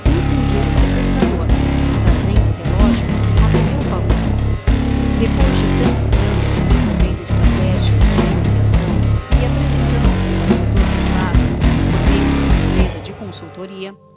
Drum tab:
CC |----------------|----------------|----------------|----------------|
RD |x-x-x-x-x-x-x-x-|x-x-x-x-x-x-x-x-|x-x-x-x-x-x-x-x-|x-x-x-x-x-x-x-x-|
SD |---o----o-------|--------o-------|--------o-------|--------o-------|
BD |o----o----o---o-|o--o---o----o---|o----o----o---o-|o--o---o----o---|

CC |----------------|--------x-------|
RD |x-x-x-x-x-x-x-x-|x-x-x-x---------|
SD |---o----o-------|----------------|
BD |o----o----o---o-|o--o--o-o-------|